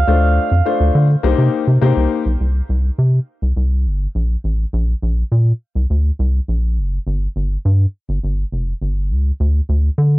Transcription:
0.00 1.50 F5 loud
0.07 0.39 D2 loud
0.07 0.48 A3 medium
0.07 0.48 D4 medium
0.07 0.49 F4 medium
0.07 0.49 C5 medium
0.51 0.62 F2 medium
0.65 1.07 A3 medium
0.65 1.07 D4 medium
0.65 1.07 F4 medium
0.65 1.07 C5 medium
0.80 0.91 D2 loud
0.95 1.16 D3 loud
1.23 1.34 C2 loud
1.23 1.65 A#3 loud
1.23 1.65 D#4 medium
1.23 1.65 G4 medium
1.23 1.65 C5 loud
1.38 1.49 C3 loud
1.68 1.78 C3 loud
1.82 1.93 C3 loud
1.82 2.23 A#3 medium
1.82 2.23 D#4 medium
1.82 2.23 G4 medium
1.82 2.23 C5 loud
1.97 2.07 C2 medium
2.26 2.36 B1 medium
2.41 2.62 C2 medium
2.70 2.91 C2 loud
2.99 3.20 C3 medium
3.42 3.53 C2 medium
3.57 3.87 C2 loud
3.86 4.07 G1 loud
4.15 4.36 A#1 medium
4.44 4.65 A1 medium
4.73 4.94 A#1 loud
5.03 5.24 A#1 loud
5.32 5.53 A#2 medium
5.75 5.86 C2 medium
5.90 6.11 D2 medium
6.19 6.40 C2 loud
6.48 6.79 A#1 medium
6.78 6.99 F#1 medium
7.07 7.28 G1 loud
7.36 7.57 G1 loud
7.65 7.86 G2 loud
8.09 8.19 G1 medium
8.23 8.44 G1 loud
8.52 8.73 F1 medium
8.81 9.12 G1 medium
9.11 9.32 C#2 medium
9.40 9.61 D2 loud
9.69 9.90 D2 medium
9.98 10.18 D3 loud

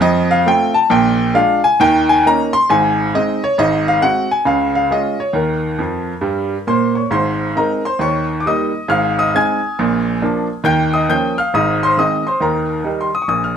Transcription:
0.01 0.39 F2 medium
0.01 0.39 F3 medium
0.01 0.30 D#5 loud
0.31 0.46 F5 loud
0.46 0.71 A3 medium
0.46 0.71 C4 soft
0.46 0.72 F4 medium
0.46 0.76 G5 loud
0.74 0.90 A5 medium
0.90 1.28 A#1 medium
0.90 1.28 A#2 loud
0.90 1.35 G5 loud
1.34 1.59 G#3 medium
1.34 1.59 D4 medium
1.34 1.59 F4 medium
1.34 1.64 F5 loud
1.64 1.80 G#5 loud
1.80 2.17 D#2 medium
1.80 2.18 D#3 loud
1.80 2.09 G5 loud
2.09 2.24 G#5 loud
2.26 2.50 A#3 medium
2.26 2.50 C#4 medium
2.26 2.50 D#4 medium
2.26 2.54 A#5 loud
2.53 2.68 C6 loud
2.70 3.07 G#1 medium
2.70 3.07 G#2 medium
2.70 3.13 G#5 loud
3.15 3.38 G#3 medium
3.15 3.39 C4 medium
3.15 3.38 D#4 medium
3.15 3.42 D#5 medium
3.44 3.58 C#5 loud
3.58 3.96 G#1 medium
3.58 3.95 G#2 medium
3.58 3.86 D#5 loud
3.88 4.02 F5 loud
4.01 4.26 G#3 soft
4.01 4.26 C4 medium
4.01 4.26 F#4 medium
4.01 4.30 F#5 loud
4.31 4.46 G#5 medium
4.45 4.83 C#2 medium
4.45 4.83 C#3 medium
4.45 4.74 F5 medium
4.75 4.90 F5 medium
4.91 5.15 G#3 soft
4.91 5.15 C#4 soft
4.91 5.15 F4 soft
4.91 5.20 D#5 medium
5.20 5.35 C#5 medium
5.33 5.71 D#2 medium
5.33 5.71 D#3 medium
5.33 6.67 A#4 medium
5.79 6.12 F2 medium
5.79 6.12 F3 medium
6.21 6.55 G2 medium
6.21 6.55 G3 medium
6.67 7.00 A#2 medium
6.67 7.00 A#3 medium
6.67 6.95 C5 medium
6.67 6.96 C6 medium
6.95 7.11 C#5 soft
6.95 7.11 C#6 medium
7.11 7.48 G#1 medium
7.11 7.49 G#2 medium
7.11 7.53 C5 medium
7.11 7.56 C6 medium
7.56 7.80 G#3 soft
7.56 7.81 C4 soft
7.56 7.81 D#4 medium
7.56 7.84 A#4 medium
7.56 7.85 A#5 medium
7.85 8.00 C5 medium
7.85 8.00 C6 medium
7.99 8.37 D#2 medium
7.99 8.37 D#3 medium
7.99 8.37 C#5 medium
7.99 8.40 C#6 medium
8.40 8.45 D6 medium
8.46 8.70 G3 medium
8.46 8.70 A#3 soft
8.46 8.71 D#4 medium
8.46 8.87 D#5 medium
8.46 8.90 D#6 medium
8.88 9.26 G#1 medium
8.88 9.26 G#2 medium
8.88 9.16 F5 medium
8.88 9.18 F6 loud
9.19 9.33 D#5 medium
9.19 9.34 D#6 loud
9.35 9.58 G#3 medium
9.35 9.58 C4 soft
9.35 9.59 D#4 medium
9.35 10.19 G#5 medium
9.35 10.23 G#6 loud
9.79 10.16 A#1 medium
9.79 10.16 A#2 medium
10.22 10.46 F3 medium
10.22 10.47 A#3 medium
10.22 10.46 D4 medium
10.64 11.02 D#2 medium
10.64 11.02 D#3 medium
10.64 10.92 G5 medium
10.64 10.94 G6 loud
10.94 11.09 D#5 medium
10.94 11.09 D#6 medium
11.09 11.33 F3 soft
11.09 11.33 A#3 medium
11.09 11.34 C#4 medium
11.09 11.37 G5 medium
11.09 11.38 G6 loud
11.38 11.53 F5 medium
11.38 11.54 F6 medium
11.54 11.91 G#1 medium
11.54 11.91 G#2 medium
11.54 11.81 D#5 medium
11.54 11.83 D#6 medium
11.83 11.98 C5 medium
11.83 11.98 C6 medium
11.97 12.22 D#3 soft
11.97 12.22 G#3 soft
11.97 12.22 C4 soft
11.97 12.25 D#5 medium
11.97 12.27 D#6 medium
12.27 12.42 C5 medium
12.27 12.42 C6 medium
12.40 12.79 D#2 medium
12.40 12.79 D#3 medium
12.40 12.97 A#4 medium
12.40 13.00 A#5 medium
12.84 13.09 D#3 soft
12.84 13.09 G3 soft
12.84 13.09 D#4 soft
13.01 13.15 C6 medium
13.15 13.22 D#6 medium
13.22 13.30 C#6 medium
13.28 13.57 A#1 medium
13.28 13.57 A#2 medium
13.28 13.44 D#6 medium
13.44 13.57 F6 medium

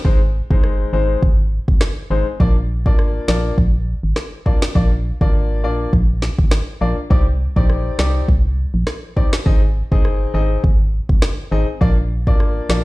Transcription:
0.05 0.42 G#1 loud
0.05 0.19 G#3 medium
0.05 0.19 C4 medium
0.05 0.19 D#4 medium
0.05 0.19 C5 medium
0.05 kick loud
0.50 0.85 G1 loud
0.50 0.90 G#3 medium
0.50 0.90 C4 medium
0.50 0.90 D#4 medium
0.50 0.90 C5 medium
0.50 kick medium
0.64 cross-stick medium
0.93 1.17 G#1 medium
0.93 1.20 G#3 medium
0.93 1.20 C4 medium
0.93 1.21 D#4 medium
0.93 1.21 C5 medium
1.23 1.59 G#1 loud
1.23 kick medium
1.68 1.92 G1 medium
1.68 kick medium
1.81 cross-stick medium
1.81 snare loud
2.10 2.24 G#1 medium
2.10 2.25 G#3 medium
2.10 2.25 C4 medium
2.10 2.25 D#4 medium
2.10 2.25 C5 medium
2.40 2.87 A#1 loud
2.40 2.54 A#3 medium
2.40 2.54 D4 medium
2.40 2.54 F4 medium
2.40 2.54 D5 loud
2.40 kick loud
2.86 3.20 G#1 medium
2.86 3.25 A#3 medium
2.86 3.25 D4 medium
2.86 3.25 F4 medium
2.86 3.25 D5 medium
2.86 kick medium
2.99 cross-stick medium
3.28 3.52 A#1 medium
3.28 3.55 A#3 medium
3.28 3.56 D4 medium
3.28 3.56 F4 medium
3.28 3.56 D5 medium
3.28 snare loud
3.58 3.95 A#1 loud
3.58 kick medium
4.03 4.14 G#1 medium
4.16 cross-stick medium
4.16 snare medium
4.46 4.60 A#3 medium
4.46 4.60 D4 medium
4.46 4.60 F4 medium
4.46 4.60 D5 medium
4.46 kick medium
4.62 snare loud
4.75 5.12 A#1 loud
4.75 4.89 A#3 medium
4.75 4.89 D4 medium
4.75 4.89 F4 medium
4.75 4.90 D5 loud
4.75 kick loud
5.21 5.65 G#1 loud
5.21 5.60 A#3 medium
5.21 5.60 D4 medium
5.21 5.61 F4 medium
5.21 5.61 D5 medium
5.21 kick medium
5.63 5.87 A#1 medium
5.63 5.91 A#3 medium
5.63 5.91 D4 medium
5.63 5.91 F4 medium
5.63 5.91 D5 medium
5.93 6.30 A#1 loud
5.93 kick medium
6.22 snare medium
6.39 6.62 G#1 medium
6.39 kick medium
6.51 cross-stick medium
6.51 snare loud
6.81 6.94 A#1 medium
6.81 6.95 A#3 medium
6.81 6.95 D4 medium
6.81 6.95 F4 medium
6.81 6.95 D5 medium
7.10 7.48 C2 loud
7.10 7.24 C4 medium
7.10 7.25 D#4 medium
7.10 7.25 G4 medium
7.10 7.25 D5 loud
7.10 kick loud
7.56 7.91 A#1 medium
7.56 7.96 C4 medium
7.56 7.96 D#4 medium
7.56 7.96 G4 medium
7.56 7.96 D5 medium
7.56 kick medium
7.70 cross-stick medium
7.99 8.22 C2 medium
7.99 8.26 C4 medium
7.99 8.26 D#4 medium
7.99 8.26 G4 medium
7.99 8.26 D5 medium
7.99 snare loud
8.28 8.65 C2 loud
8.28 kick medium
8.74 8.84 A#1 medium
8.87 cross-stick medium
8.87 snare medium
9.16 9.30 C4 medium
9.16 9.31 D#4 medium
9.16 9.31 G4 medium
9.16 9.31 D5 medium
9.16 kick medium
9.33 snare loud
9.46 9.83 G#1 loud
9.46 9.60 C4 medium
9.46 9.60 D#4 medium
9.46 9.60 G#4 medium
9.46 9.60 D#5 medium
9.46 kick loud
9.92 10.26 G1 loud
9.92 10.31 C4 medium
9.92 10.31 D#4 medium
9.92 10.31 G#4 medium
9.92 10.31 D#5 medium
9.92 kick medium
10.05 cross-stick medium
10.34 10.58 G#1 loud
10.34 10.61 C4 medium
10.34 10.61 D#4 medium
10.34 10.62 G#4 medium
10.34 10.62 D#5 medium
10.64 11.01 G#1 loud
10.64 kick medium
11.09 11.33 G1 medium
11.09 kick medium
11.22 cross-stick medium
11.22 snare loud
11.51 11.65 G#1 loud
11.51 11.66 C4 medium
11.51 11.66 D#4 medium
11.51 11.66 G#4 medium
11.51 11.66 D#5 medium
11.81 12.29 A#1 loud
11.81 11.95 A#3 medium
11.81 11.95 D4 medium
11.81 11.95 F4 medium
11.81 11.95 D5 loud
11.81 kick loud
12.27 12.61 G#1 medium
12.27 12.66 A#3 medium
12.27 12.66 D4 medium
12.27 12.67 F4 medium
12.27 12.67 D5 medium
12.27 kick medium
12.40 cross-stick medium
12.69 12.84 A#1 medium
12.69 12.84 A#3 medium
12.69 12.84 D4 medium
12.69 12.84 F4 medium
12.69 12.84 D5 medium
12.69 snare loud

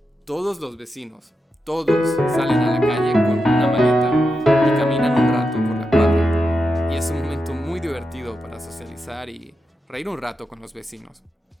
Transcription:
1.88 2.08 E3 medium
1.88 2.07 G#4 medium
1.88 3.09 B4 medium
2.18 2.38 C#3 medium
2.18 2.34 F#4 soft
2.33 2.49 E4 medium
2.49 3.11 B2 medium
2.49 2.65 D#4 medium
2.66 2.81 E4 medium
2.82 2.97 G#4 medium
2.97 3.13 F#4 medium
3.14 3.34 G#2 medium
3.14 3.34 E4 medium
3.14 3.77 E5 medium
3.45 3.65 B2 medium
3.45 3.61 D#4 medium
3.62 3.78 C#4 medium
3.78 3.99 B2 medium
3.78 4.43 F#4 medium
3.78 4.43 D#5 medium
4.12 4.33 D#3 medium
4.46 5.14 C#3 medium
4.46 4.62 E4 medium
4.46 5.14 E5 medium
4.62 4.79 D#4 medium
4.80 4.97 C#4 medium
4.99 5.16 B3 medium
5.16 5.39 B2 medium
5.16 5.89 D#4 medium
5.16 5.89 F#5 medium
5.55 5.78 A2 medium
5.92 9.07 E2 medium
5.92 9.10 E3 medium
5.92 9.10 G#3 medium
5.92 9.07 G#4 medium
5.92 9.07 E5 medium

